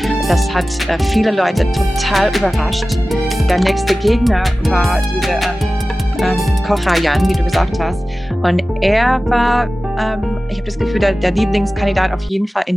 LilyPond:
<<
  \new Staff \with { instrumentName = "Violin section" } { \time 4/4 \key f \mixolydian \tempo 4 = 156 a''4 r4. g''4. | g''2~ g''8 f''4. | g''4 r2. | aes''2~ aes''8 g''4. |
a''4 r4. g''4. | r1 | r1 | r1 | }
  \new Staff \with { instrumentName = "Nylon-string guitar" } { \time 4/4 \key f \mixolydian <a a'>8 <g g'>4 <f f'>4 <g g'>4. | <a a'>8 <g g'>4 <f f'>4 <a a'>4. | <bes bes'>8 <a a'>4 <g g'>4 <bes bes'>4. | <bes bes'>8 <aes aes'>4 <g g'>4 <aes aes'>4. |
<a a'>8 <g g'>4 <f f'>4 <g g'>4. | <a a'>8 <g g'>4 <f f'>4 <a a'>4. | <bes bes'>8 <a a'>4 <g g'>4 <bes bes'>4. | <bes bes'>8 <aes aes'>4 <g g'>4 <aes aes'>4. | }
  \new Staff \with { instrumentName = "Felt piano" } { \time 4/4 \key f \mixolydian <d g bes d'>2~ <d g bes d'>8 <d g bes d'>4. | <f a c' f'>2.~ <f a c' f'>8 <f a c' f'>8 | <bes, ees g ees'>1 | <ees c' ees'>1 |
<d g bes d'>2~ <d g bes d'>8 <d g bes d'>4. | <f a c' f'>2.~ <f a c' f'>8 <f a c' f'>8 | <bes, ees g ees'>1 | <ees c' ees'>1 | }
  \new Staff \with { instrumentName = "808-style bass" } { \clef bass \time 4/4 \key f \mixolydian g,,8. bes,,4.~ bes,,16 d,8 r4 | f,,8 f,,2 f,,8 f,,8 g,,8~ | g,,8. bes,,4.~ bes,,16 ees,,8 d,,8 ees,,8 | aes,,8 aes,,2 aes,,8 aes,,8 g,,8~ |
g,,8. bes,,4.~ bes,,16 d,8 g,,8 g,,8 | f,,8 f,,4 f,4 f,,8 f,,4 | ees,,2~ ees,,8 ees,,4 d,,16 ees,,16 | aes,,8 aes,,4 aes,,4 aes,,8 aes,,4 | }
  \new DrumStaff \with { instrumentName = "Drums" } \drummode { \time 4/4 hh8 hho16 bd16 \tuplet 3/2 { hh16 r16 r16 hh16 hh16 hh16 } <hc hh>8 <hh bd>32 hh32 hh32 hh32 r4 | <hh bd>8 <hho bd>8 hh8 <hc hh>8 <hc hh>8 <hh bd>8 hh16 ss16 <hh bd>8 | hh8 hho16 bd16 hh8 hh8 <hc hh>8 <hh bd>8 <hh bd>8 <hc hh bd>8 | <hh bd>8 <hho bd>8 hh8 <hc hh>8 <hc hh>8 <hh bd>8 hh16 ss16 <hh bd>8 |
hh8 hho16 bd16 \tuplet 3/2 { hh16 r16 r16 hh16 hh16 hh16 } <hc hh>8 <hh bd>32 hh32 hh32 hh32 <hh bd>8 <hc hh bd>8 | r4 r4 r4 r4 | r4 r4 r4 r4 | r4 r4 r4 r4 | }
>>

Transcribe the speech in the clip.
Das hat äh, viele Leute total überrascht. der nächste Gegner war diese ähm, ähm, Kochayan, wie du gesagt hast. Und er war, ähm, ich habe das Gefühl, der, der Lieblingskandidat auf jeden Fall in